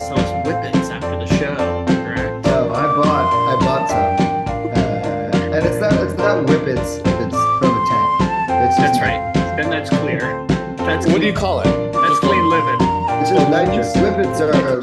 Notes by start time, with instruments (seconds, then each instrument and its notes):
Already playing: flute F5
0.15 fingered electric bass F1, grand piano C4 F4 A4 D5, kick, snare, closed hi-hat
0.44 fingered electric bass A1, grand piano C4 F4 A4 C5, closed hi-hat
0.73 fingered electric bass C2, grand piano C4 F4 A4 C5, snare, closed hi-hat
1.02 fingered electric bass F2, grand piano C4 F4 A4 D5, closed hi-hat
1.30 fingered electric bass C2, grand piano C4 F4 A4 D5, kick, snare, closed hi-hat
1.59 fingered electric bass F2, grand piano C4 F4 A4 D5, closed hi-hat
1.87 fingered electric bass G#1, grand piano C4 F4 A4 C5, snare, closed hi-hat
2.15 fingered electric bass A1, grand piano C4 F4 A4 C5, kick, closed hi-hat
2.44 fingered electric bass A#1, grand piano D4 F4 A#4 D5, kick, snare, closed hi-hat
2.68 flute C#6
2.73 fingered electric bass D2, grand piano D4 F4 A#4 D5, flute D6, closed hi-hat
3.02 fingered electric bass F2, grand piano D4 F4 A#4 D5, flute C6, snare, closed hi-hat
3.31 fingered electric bass A#2, grand piano D4 F4 A#4 D5, closed hi-hat
3.60 grand piano D4 F4 A#4 D5, flute A5, kick, snare, closed hi-hat
3.89 fingered electric bass F2, grand piano D4 F4 A#4 E5, flute G5, closed hi-hat
4.18 fingered electric bass G#1, grand piano D4 F4 A#4 D5, snare, closed hi-hat
4.46 fingered electric bass A1, grand piano D4 F4 A#4 D5, flute F5, kick, closed hi-hat
4.75 fingered electric bass A#1, grand piano D4 F4 A#4 F5, kick, snare, closed hi-hat
5.03 fingered electric bass D2, grand piano D4 F4 A#4 D5, closed hi-hat
5.32 fingered electric bass F2, grand piano D4 F4 A#4 F5, snare, closed hi-hat
5.61 fingered electric bass A#2, grand piano D4 F4 A#4 D5, kick, closed hi-hat
5.90 fingered electric bass F2, grand piano D4 F4 A#4 C5, kick, snare, closed hi-hat
6.19 fingered electric bass A#2, grand piano D4 F4 A#4 C5, closed hi-hat
6.47 fingered electric bass D#1, grand piano D4 F4 A#4 D5, snare, closed hi-hat
6.76 fingered electric bass E1, grand piano D4 F4 A#4 D5, kick, snare, closed hi-hat
7.04 fingered electric bass F1, grand piano C4 F4 A4 C5, kick, snare, closed hi-hat
7.32 fingered electric bass A1, grand piano C4 F4 A4 D5, flute D6, closed hi-hat
7.61 fingered electric bass C2, grand piano C4 F4 A4 C5, flute C6, snare, closed hi-hat
7.90 fingered electric bass D2, grand piano C4 F4 A4 D5, closed hi-hat
8.19 fingered electric bass C2, grand piano C4 F4 A4 C5, flute A5, kick, snare, closed hi-hat
8.48 fingered electric bass F2, grand piano C4 F4 A4 C5, flute G5, closed hi-hat
8.76 fingered electric bass D#1, grand piano C4 F4 A4 C5, snare, closed hi-hat
9.05 fingered electric bass E1, grand piano C4 F4 A4 C5, flute F5, kick, closed hi-hat
9.34 fingered electric bass F1, grand piano C4 F4 A4 C5, kick, snare, closed hi-hat
9.63 fingered electric bass G1, grand piano C4 F4 A4 D5, closed hi-hat
9.91 fingered electric bass A1, grand piano C4 F4 A4 D5, snare, closed hi-hat
10.20 fingered electric bass D2, grand piano C4 F4 A4 C5, closed hi-hat
10.49 fingered electric bass C2, grand piano C4 F4 A4 C5, kick, snare, closed hi-hat
10.78 fingered electric bass F2, grand piano C4 F4 A4 C5, closed hi-hat
11.06 grand piano E4 C5, snare, closed hi-hat
11.23 grand piano F4 D5
11.35 fingered electric bass F2, grand piano G4 E5, kick, closed hi-hat
11.52 grand piano A4 F5
11.64 fingered electric bass A#1, grand piano D4 F4 A#4 D5, kick, snare, closed hi-hat
11.93 fingered electric bass D2, grand piano D4 F4 A#4 D5, flute D6, closed hi-hat
12.22 fingered electric bass F2, grand piano D4 F4 A#4 D5, flute C6, snare, closed hi-hat
12.50 fingered electric bass A#2, grand piano D4 F4 A#4 F5, closed hi-hat
12.79 fingered electric bass F2, grand piano D4 F4 A#4 F5, flute A#5, kick, snare, closed hi-hat
13.08 fingered electric bass A#2, grand piano D4 F4 A#4 D5, flute G5, closed hi-hat
13.37 fingered electric bass D#1, grand piano D4 F4 A#4 D5, snare, closed hi-hat
13.65 fingered electric bass E1, grand piano D4 F4 A#4 D5, flute F5, kick, closed hi-hat
13.94 fingered electric bass F1, grand piano C4 F4 A4 C5, kick, snare, closed hi-hat
14.24 fingered electric bass A1, grand piano C4 F4 A4 C5, closed hi-hat
14.53 fingered electric bass C2, grand piano C4 F4 A4 C5, snare, closed hi-hat